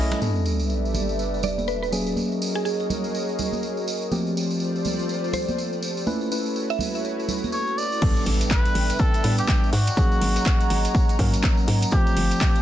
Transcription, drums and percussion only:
0.11 cross-stick, snare, closed hi-hat, low conga
0.21 tambourine, high conga
0.36 tambourine
0.46 tambourine
0.59 tambourine
0.70 tambourine
0.85 tambourine
0.94 tambourine, high conga, low conga
1.09 tambourine
1.19 tambourine
1.34 tambourine
1.43 tambourine, low conga
1.58 tambourine, high conga
1.68 tambourine
1.83 tambourine
1.92 tambourine
2.06 tambourine
2.16 tambourine, high conga
2.32 tambourine
2.42 tambourine
2.65 tambourine
2.80 tambourine
2.90 tambourine, high conga, low conga
3.04 tambourine
3.15 tambourine
3.29 tambourine
3.39 tambourine, low conga
3.52 tambourine, high conga
3.63 tambourine
3.77 tambourine
3.88 tambourine
4.02 tambourine
4.11 tambourine, high conga
4.27 tambourine
4.37 tambourine
4.50 tambourine
4.60 tambourine
4.76 tambourine
4.85 tambourine, high conga, low conga
4.99 tambourine
5.09 tambourine
5.24 tambourine
5.33 tambourine, low conga
5.48 tambourine, high conga
5.58 tambourine
5.73 tambourine
5.83 tambourine
5.97 tambourine
6.07 tambourine, high conga
6.21 tambourine
6.32 tambourine
6.46 tambourine
6.56 tambourine
6.70 tambourine
6.79 tambourine, high conga, low conga
6.95 tambourine
7.05 tambourine
7.20 tambourine
7.28 tambourine, low conga
7.44 tambourine, high conga
7.52 tambourine
7.67 tambourine
7.78 tambourine
7.92 tambourine
8.02 kick, closed hi-hat, crash, tambourine
8.17 closed hi-hat, tambourine
8.26 closed hi-hat, open hi-hat
8.41 closed hi-hat, tambourine
8.51 kick, snare, clap, closed hi-hat, tambourine
8.65 closed hi-hat, tambourine
8.75 closed hi-hat, open hi-hat
8.90 closed hi-hat, tambourine
8.99 kick, closed hi-hat, tambourine
9.14 closed hi-hat, tambourine
9.24 closed hi-hat, open hi-hat
9.38 closed hi-hat, tambourine
9.48 kick, snare, clap, closed hi-hat, tambourine
9.64 tambourine
9.73 open hi-hat
9.87 closed hi-hat, tambourine
9.97 kick, closed hi-hat, tambourine
10.12 tambourine
10.21 closed hi-hat, open hi-hat
10.36 snare, closed hi-hat, tambourine
10.46 kick, snare, clap, closed hi-hat
10.61 closed hi-hat, tambourine
10.70 closed hi-hat, open hi-hat
10.85 closed hi-hat, tambourine
10.95 kick, closed hi-hat, tambourine
11.09 closed hi-hat, tambourine
11.19 kick, closed hi-hat, open hi-hat
11.33 closed hi-hat, tambourine
11.43 kick, snare, clap, closed hi-hat, tambourine
11.57 tambourine
11.68 closed hi-hat, open hi-hat
11.82 closed hi-hat, tambourine
11.91 kick, closed hi-hat, tambourine
12.07 closed hi-hat, tambourine
12.17 closed hi-hat, open hi-hat
12.31 closed hi-hat, tambourine
12.41 kick, snare, clap, closed hi-hat, tambourine
12.55 closed hi-hat, tambourine

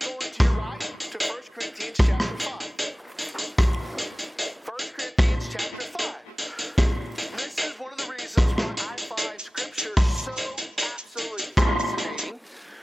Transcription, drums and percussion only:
0.01 closed hi-hat
0.21 closed hi-hat
0.40 kick, cross-stick, closed hi-hat
0.80 closed hi-hat
1.00 closed hi-hat
1.20 closed hi-hat
1.60 closed hi-hat
1.80 closed hi-hat
1.99 kick, cross-stick, closed hi-hat
2.20 cross-stick
2.40 closed hi-hat
2.60 closed hi-hat
2.79 closed hi-hat
3.19 closed hi-hat
3.38 closed hi-hat
3.58 kick, cross-stick, closed hi-hat
3.98 closed hi-hat
4.19 closed hi-hat
4.39 closed hi-hat
4.79 closed hi-hat
4.99 closed hi-hat
5.19 kick, cross-stick, closed hi-hat
5.59 closed hi-hat
5.80 closed hi-hat
5.99 closed hi-hat
6.38 closed hi-hat
6.59 closed hi-hat
6.78 kick, cross-stick, closed hi-hat
7.18 closed hi-hat
7.38 closed hi-hat
7.58 closed hi-hat
7.98 closed hi-hat
8.19 closed hi-hat
8.38 kick, cross-stick, closed hi-hat
8.58 cross-stick
8.77 closed hi-hat
8.98 closed hi-hat
9.17 closed hi-hat, cabasa
9.39 cabasa
9.57 closed hi-hat, cabasa
9.78 closed hi-hat, cabasa
9.97 kick, cross-stick, closed hi-hat, cabasa
10.18 cabasa
10.37 closed hi-hat, cabasa
10.58 closed hi-hat, cabasa
10.78 closed hi-hat, cabasa
10.98 cabasa
11.17 closed hi-hat, cabasa
11.38 closed hi-hat, cabasa
11.57 kick, cross-stick, closed hi-hat, cabasa
11.80 cabasa
11.98 closed hi-hat, cabasa
12.18 closed hi-hat, cabasa

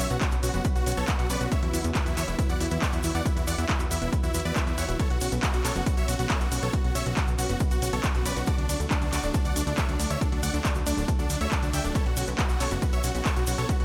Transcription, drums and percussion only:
0.00 shaker
0.10 closed hi-hat, shaker
0.21 kick, clap, closed hi-hat, shaker
0.31 closed hi-hat, shaker
0.43 open hi-hat, shaker
0.54 closed hi-hat, shaker
0.65 kick, closed hi-hat, shaker
0.76 closed hi-hat, shaker
0.86 open hi-hat, shaker
0.92 closed hi-hat
0.97 closed hi-hat, shaker
1.07 kick, clap, closed hi-hat, shaker
1.19 closed hi-hat, shaker
1.30 open hi-hat, shaker
1.41 closed hi-hat, shaker
1.52 kick, closed hi-hat, shaker
1.63 closed hi-hat
1.73 open hi-hat, shaker
1.84 closed hi-hat, shaker
1.95 kick, clap, closed hi-hat, shaker
2.06 closed hi-hat, shaker
2.17 clap, open hi-hat, shaker
2.28 closed hi-hat, shaker
2.39 kick, closed hi-hat, shaker
2.49 closed hi-hat, shaker
2.60 open hi-hat, shaker
2.66 closed hi-hat
2.71 closed hi-hat, shaker
2.82 kick, clap, closed hi-hat, shaker
2.92 closed hi-hat, shaker
3.03 open hi-hat, shaker
3.15 closed hi-hat, shaker
3.26 kick, closed hi-hat, shaker
3.37 closed hi-hat, shaker
3.47 open hi-hat, shaker
3.58 closed hi-hat, shaker
3.69 kick, clap, closed hi-hat, shaker
3.79 closed hi-hat, shaker
3.91 open hi-hat, shaker
4.02 closed hi-hat, shaker
4.13 kick, closed hi-hat, shaker
4.23 closed hi-hat, shaker
4.34 open hi-hat, shaker
4.40 closed hi-hat
4.45 closed hi-hat, shaker
4.56 kick, clap, closed hi-hat, shaker
4.67 closed hi-hat, shaker
4.78 open hi-hat, shaker
4.89 closed hi-hat, shaker
4.99 kick, closed hi-hat, ride, shaker
5.10 closed hi-hat
5.21 open hi-hat, ride, shaker
5.32 closed hi-hat, shaker
5.43 kick, clap, closed hi-hat, ride, shaker
5.53 closed hi-hat, shaker
5.65 clap, open hi-hat, ride, shaker
5.75 closed hi-hat, shaker
5.86 kick, closed hi-hat, ride, shaker
5.97 closed hi-hat, shaker
6.08 open hi-hat, ride, shaker
6.14 closed hi-hat
6.19 closed hi-hat, shaker
6.30 kick, clap, closed hi-hat, ride, shaker
6.41 closed hi-hat, shaker
6.52 open hi-hat, ride, shaker
6.62 closed hi-hat, shaker
6.73 kick, closed hi-hat, ride, shaker
6.84 closed hi-hat
6.95 open hi-hat, ride, shaker
7.06 closed hi-hat, shaker
7.17 kick, clap, closed hi-hat, ride, shaker
7.28 closed hi-hat, shaker
7.39 open hi-hat, ride, shaker
7.49 closed hi-hat, shaker
7.60 kick, closed hi-hat, ride, shaker
7.71 closed hi-hat, shaker
7.82 open hi-hat, ride, shaker
7.88 closed hi-hat
7.93 closed hi-hat, shaker
8.04 kick, clap, closed hi-hat, ride, shaker
8.15 closed hi-hat, shaker
8.26 open hi-hat, ride, shaker
8.37 closed hi-hat, shaker
8.46 kick, closed hi-hat, ride, shaker
8.58 closed hi-hat
8.69 open hi-hat, ride, shaker
8.80 closed hi-hat, shaker
8.91 kick, clap, closed hi-hat, ride, shaker
9.02 closed hi-hat, shaker
9.13 clap, open hi-hat, ride, shaker
9.23 closed hi-hat, shaker
9.34 kick, closed hi-hat, ride, shaker
9.45 closed hi-hat, shaker
9.56 open hi-hat, ride, shaker
9.61 closed hi-hat
9.67 closed hi-hat, shaker
9.78 kick, clap, closed hi-hat, ride, shaker
9.88 closed hi-hat, shaker
10.00 open hi-hat, ride, shaker
10.10 closed hi-hat, shaker
10.21 kick, closed hi-hat, ride, shaker
10.32 closed hi-hat
10.43 open hi-hat, ride, shaker
10.54 closed hi-hat, shaker
10.65 kick, clap, closed hi-hat, ride, shaker
10.75 closed hi-hat, shaker
10.86 open hi-hat, ride, shaker
10.97 closed hi-hat, shaker
11.08 kick, closed hi-hat, ride, shaker
11.19 closed hi-hat, shaker
11.30 open hi-hat, ride, shaker
11.35 closed hi-hat
11.41 closed hi-hat, shaker
11.52 kick, clap, closed hi-hat, ride, shaker
11.62 closed hi-hat, shaker
11.73 open hi-hat, ride, shaker
11.84 closed hi-hat, shaker
11.95 kick, closed hi-hat, ride, shaker
12.06 closed hi-hat
12.17 open hi-hat, ride, shaker
12.27 closed hi-hat, shaker
12.39 kick, clap, closed hi-hat, ride, shaker
12.49 closed hi-hat, shaker
12.60 clap, open hi-hat, ride, shaker
12.71 closed hi-hat, shaker
12.82 kick, closed hi-hat, ride, shaker
12.93 closed hi-hat, shaker
13.03 open hi-hat, ride, shaker
13.09 closed hi-hat
13.15 closed hi-hat, shaker
13.26 kick, clap, closed hi-hat, ride, shaker
13.36 closed hi-hat, shaker
13.47 open hi-hat, ride, shaker
13.58 closed hi-hat, shaker
13.69 kick, closed hi-hat, ride, shaker
13.80 closed hi-hat

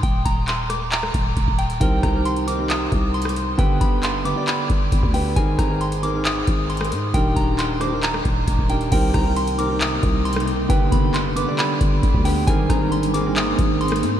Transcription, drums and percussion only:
0.03 kick, closed hi-hat
0.25 kick, closed hi-hat
0.48 clap, closed hi-hat
0.70 cross-stick, closed hi-hat
0.92 clap, closed hi-hat
1.03 cross-stick
1.14 kick, closed hi-hat
1.37 kick, closed hi-hat
1.48 kick
1.59 closed hi-hat, open hi-hat
1.70 closed hi-hat
1.81 kick, closed hi-hat
2.03 kick, cross-stick, closed hi-hat
2.25 closed hi-hat
2.36 closed hi-hat
2.48 closed hi-hat
2.70 clap, closed hi-hat
2.92 kick, closed hi-hat
3.14 closed hi-hat
3.22 cross-stick, closed hi-hat
3.29 closed hi-hat
3.36 closed hi-hat
3.59 kick, closed hi-hat
3.81 kick, closed hi-hat
4.03 clap, closed hi-hat
4.25 closed hi-hat
4.48 clap, closed hi-hat
4.70 kick, closed hi-hat
4.92 kick, closed hi-hat
5.03 kick
5.14 open hi-hat
5.36 kick, closed hi-hat
5.59 kick, cross-stick, closed hi-hat
5.81 closed hi-hat
5.92 closed hi-hat
6.03 closed hi-hat
6.25 clap, closed hi-hat
6.47 kick, closed hi-hat
6.70 closed hi-hat
6.77 cross-stick, closed hi-hat
6.85 closed hi-hat
6.92 closed hi-hat
7.14 kick, closed hi-hat
7.36 kick, closed hi-hat
7.59 clap, closed hi-hat
7.81 cross-stick, closed hi-hat
8.03 clap, closed hi-hat
8.14 cross-stick
8.25 kick, closed hi-hat
8.47 kick, closed hi-hat
8.59 kick
8.70 closed hi-hat, open hi-hat
8.81 closed hi-hat
8.92 kick, closed hi-hat, crash
9.14 kick, cross-stick, closed hi-hat
9.36 closed hi-hat
9.47 closed hi-hat
9.59 closed hi-hat
9.81 clap, closed hi-hat
10.03 kick, closed hi-hat
10.25 closed hi-hat
10.33 cross-stick, closed hi-hat
10.40 closed hi-hat
10.48 closed hi-hat
10.70 kick, closed hi-hat
10.92 kick, closed hi-hat
11.14 clap, closed hi-hat
11.37 closed hi-hat
11.59 clap, closed hi-hat
11.81 kick, closed hi-hat
12.03 kick, closed hi-hat
12.14 kick
12.25 open hi-hat
12.48 kick, closed hi-hat
12.70 kick, cross-stick, closed hi-hat
12.92 closed hi-hat
13.03 closed hi-hat
13.14 closed hi-hat
13.36 clap, closed hi-hat
13.59 kick, closed hi-hat
13.81 closed hi-hat
13.88 cross-stick, closed hi-hat
13.96 closed hi-hat
14.03 closed hi-hat

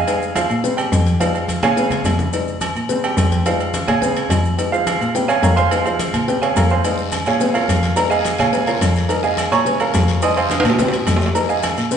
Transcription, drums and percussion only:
0.07 cowbell, high conga, low agogo, maracas
0.22 high conga, maracas
0.36 cowbell, high conga, low agogo, maracas
0.50 high conga, low agogo, maracas
0.64 cowbell, high conga, maracas
0.78 high conga, low agogo, maracas
0.92 cowbell, high conga, low agogo, maracas
1.06 cowbell, high conga, maracas
1.20 cowbell, high conga, low agogo, maracas
1.35 low agogo, maracas
1.48 cowbell, high conga, low agogo, maracas
1.63 cowbell, low conga, low agogo, maracas
1.77 cowbell, maracas
1.90 cowbell, low conga, low agogo, maracas
2.04 cowbell, low conga, low timbale, low agogo, maracas
2.19 low conga, maracas
2.33 cowbell, high conga, low agogo, maracas
2.47 high conga, maracas
2.61 cowbell, high conga, low agogo, maracas
2.76 high conga, low agogo, maracas
2.89 cowbell, high conga, maracas
3.04 high conga, low agogo, maracas
3.17 cowbell, high conga, low timbale, low agogo, maracas
3.32 cowbell, high conga, maracas
3.46 cowbell, high conga, low agogo, maracas
3.60 high conga, low agogo, maracas
3.74 cowbell, high conga, low agogo, maracas
3.88 cowbell, high conga, low conga, low agogo, maracas
4.02 cowbell, high conga, low conga, maracas
4.16 cowbell, high conga, low agogo, maracas
4.29 cowbell, high conga, low timbale, low agogo, maracas
4.44 high conga, maracas
4.59 cowbell, high conga, low agogo, maracas
4.73 high conga, maracas
4.87 cowbell, high conga, low agogo, maracas
5.01 high conga, low agogo, maracas
5.15 cowbell, high conga, maracas
5.29 high conga, low agogo, maracas
5.43 cowbell, high conga, low timbale, low agogo, maracas
5.57 cowbell, high conga, maracas
5.71 cowbell, high conga, low agogo, maracas
5.86 high conga, low agogo, maracas
5.99 cowbell, high conga, low agogo, maracas
6.14 cowbell, high conga, low conga, low agogo, maracas
6.28 cowbell, high conga, maracas
6.42 cowbell, high conga, low agogo, maracas
6.56 cowbell, high conga, low timbale, low agogo, maracas
6.70 high conga, maracas
6.84 cowbell, low agogo, long guiro, maracas
6.99 high conga, maracas
7.12 cowbell, high conga, low agogo, short guiro, maracas
7.26 high conga, low agogo, short guiro, maracas
7.41 cowbell, high conga, long guiro, maracas
7.55 high conga, low agogo, maracas
7.68 cowbell, high conga, low timbale, low agogo, short guiro, maracas
7.83 cowbell, high conga, short guiro, maracas
7.96 cowbell, low agogo, long guiro, maracas
8.11 high conga, low agogo, maracas
8.25 cowbell, high conga, low agogo, short guiro, maracas
8.38 cowbell, high conga, low conga, low agogo, short guiro, maracas
8.53 cowbell, high conga, long guiro, maracas
8.67 cowbell, high conga, low agogo, maracas
8.81 cowbell, high conga, low agogo, short guiro, maracas
8.95 high conga, short guiro, maracas
9.09 cowbell, low agogo, long guiro, maracas
9.23 high conga, maracas
9.37 cowbell, high conga, low agogo, short guiro, maracas
9.51 high conga, low agogo, short guiro, maracas
9.66 cowbell, high conga, long guiro, maracas
9.80 high conga, low agogo, maracas
9.94 cowbell, high conga, low timbale, low agogo, short guiro, maracas
10.08 cowbell, high conga, short guiro, maracas
10.22 cowbell, high conga, low agogo, long guiro, maracas
10.36 high conga, low agogo, maracas
10.50 cowbell, high conga, high timbale, low agogo, short guiro, maracas
10.60 high timbale
10.64 cowbell, high conga, low conga, low agogo, short guiro, maracas
10.70 low timbale
10.79 cowbell, high conga, low conga, low timbale, long guiro, maracas
10.88 low timbale
10.93 cowbell, high conga, low agogo, maracas
11.07 cowbell, high conga, low timbale, low agogo, short guiro, maracas
11.17 low timbale
11.21 high conga, short guiro, maracas
11.26 low timbale
11.35 cowbell, high conga, low agogo, long guiro, maracas
11.49 maracas
11.63 cowbell, high conga, low agogo, short guiro, maracas
11.77 high conga, low agogo, short guiro, maracas
11.91 cowbell, high conga, long guiro, maracas

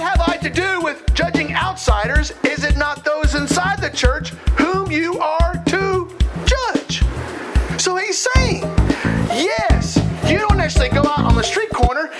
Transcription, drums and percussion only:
0.15 kick, closed hi-hat
0.27 snare, muted conga
0.41 closed hi-hat, high conga
0.54 closed hi-hat, muted conga, low conga
0.69 closed hi-hat
0.80 closed hi-hat, muted conga
0.96 closed hi-hat
1.08 kick, closed hi-hat
1.21 closed hi-hat, high conga
1.34 snare, muted conga, high conga
1.49 high conga
1.61 closed hi-hat, low conga
1.77 closed hi-hat
1.88 kick, closed hi-hat
2.04 closed hi-hat, high conga
2.15 kick, closed hi-hat, muted conga
2.31 closed hi-hat
2.44 snare
2.58 high conga
2.70 kick, closed hi-hat, muted conga, low conga
2.85 closed hi-hat
2.96 closed hi-hat, muted conga
3.24 kick, snare, closed hi-hat, muted conga
3.38 closed hi-hat, high conga
3.51 snare, muted conga, high conga
3.65 high conga
3.77 closed hi-hat, muted conga, low conga
3.93 snare, closed hi-hat
4.04 kick, closed hi-hat, muted conga
4.20 high conga
4.31 closed hi-hat, muted conga
4.47 kick, closed hi-hat
4.59 snare, muted conga
4.74 closed hi-hat, high conga
4.86 closed hi-hat, muted conga, low conga
5.01 closed hi-hat
5.12 closed hi-hat, muted conga
5.40 kick, closed hi-hat
5.54 closed hi-hat, high conga
5.67 snare, muted conga, high conga
5.81 high conga
5.93 closed hi-hat, muted conga, low conga
6.09 closed hi-hat
6.20 kick, closed hi-hat
6.36 high conga
6.47 kick, closed hi-hat, muted conga
6.63 closed hi-hat
6.75 snare
6.89 closed hi-hat, high conga
7.01 kick, closed hi-hat, muted conga, low conga
7.16 closed hi-hat, low conga
7.28 closed hi-hat
7.44 closed hi-hat
7.55 kick, closed hi-hat, muted conga
7.69 closed hi-hat, high conga
8.35 kick, closed hi-hat
8.51 high conga
8.62 closed hi-hat, muted conga, high conga
8.78 kick, closed hi-hat
8.90 snare, muted conga
9.04 closed hi-hat, high conga
9.17 open hi-hat, muted conga, low conga
9.31 closed hi-hat
9.43 closed hi-hat
9.59 closed hi-hat
9.70 kick, snare, closed hi-hat, muted conga
9.83 closed hi-hat, high conga
9.96 snare, muted conga, high conga
10.10 high conga
10.23 closed hi-hat, muted conga, low conga
10.39 snare, closed hi-hat
10.49 kick, closed hi-hat
10.65 high conga
10.76 kick, closed hi-hat, muted conga, high conga
10.91 closed hi-hat
11.04 snare
11.17 high conga
11.29 kick, open hi-hat, low conga
11.44 closed hi-hat
11.56 closed hi-hat
11.71 closed hi-hat
11.83 kick, snare, closed hi-hat, muted conga

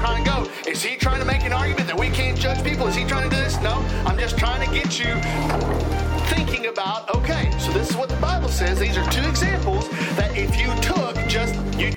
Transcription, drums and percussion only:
0.07 closed hi-hat
0.26 snare, closed hi-hat
0.36 cross-stick
0.45 closed hi-hat
0.64 closed hi-hat
0.74 snare
0.83 open hi-hat
1.02 kick, closed hi-hat
1.12 cross-stick
1.21 closed hi-hat
1.32 kick
1.40 closed hi-hat
1.60 closed hi-hat
1.79 snare, closed hi-hat
1.98 closed hi-hat
2.08 snare
2.17 closed hi-hat
2.36 open hi-hat
2.55 closed hi-hat
2.65 cross-stick
2.74 closed hi-hat
2.93 closed hi-hat
3.12 closed hi-hat
3.32 snare, closed hi-hat
3.42 cross-stick
3.51 closed hi-hat
3.70 closed hi-hat
3.80 snare
3.89 open hi-hat
4.08 kick, closed hi-hat
4.18 cross-stick
4.27 closed hi-hat
4.37 kick
4.46 closed hi-hat
4.66 closed hi-hat
4.85 snare, closed hi-hat
5.04 closed hi-hat
5.14 snare
5.23 closed hi-hat
5.42 open hi-hat
5.61 closed hi-hat
5.71 cross-stick
5.80 closed hi-hat
5.99 closed hi-hat
6.18 closed hi-hat
6.37 snare, closed hi-hat
6.48 cross-stick
6.57 closed hi-hat
6.76 closed hi-hat
6.86 snare
6.95 open hi-hat
7.14 kick, closed hi-hat
7.24 cross-stick
7.33 closed hi-hat
7.43 kick
7.52 closed hi-hat
7.71 closed hi-hat
7.90 snare, closed hi-hat
8.09 closed hi-hat
8.20 snare
8.29 closed hi-hat
8.48 open hi-hat
8.67 closed hi-hat
8.77 cross-stick
8.86 closed hi-hat
9.05 closed hi-hat
9.24 closed hi-hat
9.43 snare, closed hi-hat
9.53 cross-stick
9.62 closed hi-hat
9.81 closed hi-hat
9.92 snare
10.01 snare, open hi-hat
10.11 snare
10.20 kick, closed hi-hat, crash
10.30 cross-stick
10.39 closed hi-hat
10.49 kick
10.58 closed hi-hat
10.77 closed hi-hat
10.96 snare, closed hi-hat, crash
11.15 closed hi-hat
11.26 snare
11.34 closed hi-hat
11.54 open hi-hat
11.73 closed hi-hat, crash
11.83 cross-stick

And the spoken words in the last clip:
trying to go. Is he trying to make an argument that we can't judge people? Is he trying to do this? No, I'm just trying to get you thinking about okay so this is what the bible says these are two examples that if you took just you